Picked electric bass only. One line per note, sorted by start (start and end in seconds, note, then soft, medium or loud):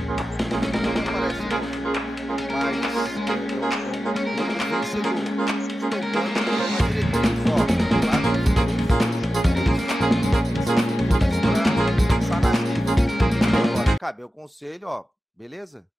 0.00 6.78 A#1 medium
6.80 7.08 A#1 medium
7.13 7.48 A#2 medium
7.46 7.62 A#1 medium
7.69 7.85 F2 loud
7.91 7.99 A#1 medium
8.24 8.52 A#1 medium
8.56 8.85 A#1 loud
8.90 9.24 A#2 medium
9.23 9.39 A#1 medium
9.45 9.61 F2 medium
9.66 9.75 A#1 medium
10.00 10.28 A#1 medium
10.32 10.61 A#1 loud
10.67 11.01 A#2 medium
11.00 11.16 A#1 medium
11.21 11.37 F2 loud
11.44 11.52 A#1 medium
11.77 12.05 A#1 medium
12.09 12.38 A#1 loud
12.43 12.78 A#2 medium
12.76 12.92 A#1 medium
12.97 13.06 A#2 loud
13.20 13.55 A#1 medium
13.53 13.81 A#2 medium
13.86 13.98 G#1 loud